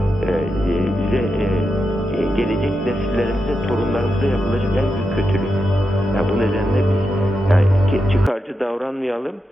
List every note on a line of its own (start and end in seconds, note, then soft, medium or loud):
0.00 8.27 G1 medium
0.00 8.27 G2 medium
0.00 5.28 E3 medium
0.00 5.28 A3 medium
0.00 8.27 A3 medium
0.00 8.27 D4 medium
0.00 7.36 G4 medium
0.00 8.27 A4 medium
0.00 5.28 B4 medium
5.27 8.27 G3 medium
6.33 8.27 C4 medium
7.37 8.27 G4 medium
8.23 8.27 F4 medium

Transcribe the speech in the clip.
e, bize e, gelecek nesillerimize, torunlarımıza yapılacak en büyük kötülük. Yani bu nedenle biz yani çıkarcı davranmayalım.